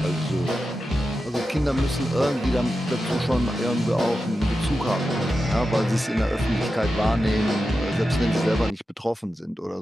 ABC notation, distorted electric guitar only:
X:1
M:4/4
L:1/8
Q:1/4=137
K:E
V:1 name="Distorted electric guitar" clef=bass
[G,,D,G,] [E,,B,,] [B,,F,B,] z [C,G,C] z3 | [E,,B,,E,] [E,,B,,] z [F,,C,F,]2 [A,,E,A,] [E,,B,,] [G,,D,G,]- | [G,,D,G,] [E,,B,,] [B,,F,B,] z [A,,E,A,] [E,,B,,E,] [F,,C,F,]2 | [E,,B,,] [E,,B,,] [E,,B,,] z2 [E,,B,,E,] z [A,,E,A,] |
[E,,B,,] [C,G,C]2 [=D,A,=D] [E,,B,,] [E,B,E]2 [E,,B,,E,] |]